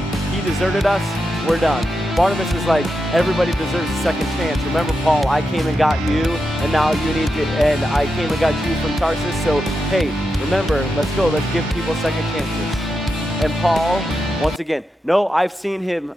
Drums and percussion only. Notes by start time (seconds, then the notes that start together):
0.13 snare, crash
0.47 crash
0.81 kick, crash
1.15 crash
1.33 snare
1.49 snare, crash
1.83 kick, crash
2.17 kick, crash
2.51 kick, crash
2.85 snare, crash
3.19 crash
3.53 kick, crash
3.87 crash
4.04 snare
4.21 snare, crash
4.38 snare
4.55 kick, crash
4.89 kick, crash
5.23 kick, crash
5.57 snare
5.74 high tom
5.91 mid tom
6.08 floor tom
6.24 kick, crash
6.59 crash
6.76 snare
6.92 snare, crash
7.27 kick, crash
7.61 kick, crash
7.95 kick, crash
8.29 snare, crash
8.64 crash
8.97 kick, crash
9.32 crash
9.66 snare, crash
9.84 snare
10.00 kick, crash
10.34 kick, crash
10.69 kick, crash
11.03 snare, crash
11.37 crash
11.71 kick, crash
12.06 crash
12.39 snare, crash
12.57 snare
12.73 kick, crash
13.08 kick, crash
13.42 kick, crash
13.76 snare, crash
14.11 crash
14.44 kick, snare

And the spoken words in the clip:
He deserted us, we're done. Barnabas is like, everybody deserves a second chance. Remember, Paul, I came and got you, and now you need to, and I came and got you from Tarsus. So, hey, remember, let's go. Let's give people second chances. And Paul, once again, no, I've seen him.